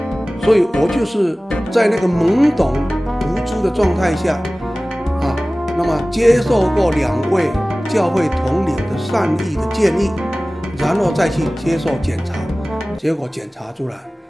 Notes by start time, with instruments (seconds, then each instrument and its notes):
Already playing: grand piano A3 C4 D4, tenor saxophone A3, trombone C4
0.12 upright bass A#1, high bongo, low bongo, high conga
0.19 grand piano A3 C4 D4
0.26 tenor saxophone F3, trombone A#3, high bongo, high conga, high timbale
0.42 upright bass A#1, tenor saxophone F3, grand piano A3 A#3 D4, low bongo, high conga, high timbale, claves
0.74 upright bass A#1, tenor saxophone F3, grand piano A3 A#3 D4, low bongo, high conga, high timbale, claves
0.88 upright bass A#1, tenor saxophone F3, grand piano A3 A#3 D4, low bongo, high conga, high timbale, claves
1.36 trombone G3
1.50 upright bass A#1, tenor saxophone F3, grand piano A3 A#3 D4, low bongo, high conga, high timbale, claves
1.66 grand piano F#3 C#4 E4, trombone F#3, high bongo, high conga
1.82 high bongo, high conga, high timbale
1.97 high bongo, high conga, high timbale, claves
2.12 upright bass A1, grand piano F#3 C#4 E4, trombone A3, high conga
2.28 trombone B3, high bongo, high conga, high timbale
2.43 high bongo, high conga, high timbale, claves
2.51 grand piano F#3 C#4 E4
2.59 upright bass F1, trombone C#4, high bongo, low bongo, high conga
2.74 grand piano F#3 C#4 E4, high bongo, high conga, high timbale
2.90 grand piano G#3 B3 D#4, trombone D#4, high bongo, high conga, high timbale, claves
3.05 trombone B3, high bongo, high conga
3.21 high bongo, high conga, high timbale
3.36 upright bass A#1, grand piano G#3 B3 D#4, high conga, high timbale, claves
3.52 high bongo, high conga
3.68 high bongo, high conga
3.76 grand piano G#3 B3 D4
3.83 upright bass D#2, trombone G#3, high bongo, low bongo, high conga, high timbale, claves
3.98 grand piano G#3 B3 D4, high bongo, high conga
4.14 trombone F#3, grand piano F#3 C#4 F4, high bongo, high conga
4.29 high bongo, high conga, high timbale
4.45 high bongo, high conga, high timbale, claves
4.59 upright bass A#1, grand piano F#3 C#4 F4, trombone A#3, high conga
4.74 trombone C4, high bongo, high conga, high timbale
4.91 high bongo, high conga, high timbale, claves
4.99 grand piano F#3 C#4 F4
5.05 upright bass D2, trombone C#4, high bongo, low bongo, high conga
5.22 grand piano F#3 C#4 F4, high bongo, high conga, high timbale
5.36 grand piano G#3 C4 F4, trombone D4, high bongo, high conga, high timbale, claves
5.52 trombone F4, high bongo, high conga
5.68 high bongo, high conga, high timbale
5.83 upright bass G1, grand piano G#3 C4 F4, high conga, high timbale, claves
5.99 high bongo, high conga
6.15 high bongo, high conga
6.22 grand piano A3 B3 F4
6.30 upright bass C2, high bongo, low bongo, low conga, claves
6.45 grand piano A3 B3 F4, trombone D4, high bongo, low conga, low timbale
6.60 grand piano A#3 D4 D#4 F4, trombone D#4, high bongo, high conga
6.77 high bongo, high conga, high timbale
6.86 trombone D4
6.91 trombone D#4, high bongo, high conga, high timbale, claves
7.07 upright bass G2, grand piano A#3 D4 D#4 F4, high conga
7.23 trombone F4, high bongo, high conga, high timbale
7.39 high bongo, high conga, high timbale, claves
7.46 grand piano A#3 D4 D#4 F4
7.54 upright bass G#2, trombone G4, high bongo, low bongo, high conga, low timbale
7.69 grand piano A#3 D4 D#4 F4, high bongo, high conga, high timbale
7.84 grand piano C4 D4 F#4, trombone D#4, high bongo, high conga, high timbale, claves
8.01 trombone C4, high bongo, high conga
8.16 high bongo, high conga, high timbale
8.31 upright bass D#2, grand piano C4 D4 F#4, high conga, high timbale, claves
8.47 high bongo, high conga
8.63 high bongo, high conga
8.70 grand piano C4 D4 F#4
8.78 upright bass G2, trombone G#3, high bongo, low bongo, high conga, high timbale, low timbale, claves
8.93 grand piano C4 D4 F#4, high bongo, high conga
9.08 trombone F3, grand piano A3 A#3 F4, high bongo, high conga
9.24 high bongo, high conga, high timbale
9.39 high bongo, high conga, high timbale, claves
9.55 upright bass D2, grand piano A3 A#3 F4, trombone A3, high conga
9.71 high bongo, high conga, high timbale
9.86 trombone A#3, high bongo, high conga, high timbale, claves
9.94 grand piano A3 A#3 F4
10.01 upright bass D#2, trombone A3, high bongo, low bongo, high conga
10.16 grand piano A3 A#3 F4, trombone C4, high bongo, high conga, high timbale
10.32 grand piano F#3 C#4 F4, high bongo, high conga, high timbale, claves
10.48 high bongo, high conga
10.63 high bongo, high conga, high timbale
10.74 high conga
10.79 upright bass G#1, grand piano F#3 C#4 F4, trombone A#3, high timbale, claves
10.83 low conga
10.95 high bongo
11.05 low conga
11.10 high timbale
11.15 grand piano F#3 A#3 C4, low conga
11.26 upright bass A#1, high timbale, claves
11.36 low conga
11.40 grand piano F#3 A#3 C4, low bongo, low timbale
11.46 low conga
11.57 high bongo, high conga
11.64 grand piano D3 A3 C4
11.72 high bongo, high conga, high timbale
11.87 trombone G3, high bongo, high conga, high timbale, claves
12.02 upright bass F2, trombone E3, high conga
12.18 trombone F3, high bongo, high conga, high timbale
12.33 grand piano D3 A3 C4, trombone F#3, high bongo, high conga, high timbale, claves
12.49 upright bass D2, trombone G3, high bongo, low bongo, high conga
12.57 grand piano D3 A3 C4
12.65 trombone A3, high bongo, high conga, high timbale
12.81 trombone G#3, high bongo, high conga, high timbale, claves
12.89 grand piano F3 G#3 C4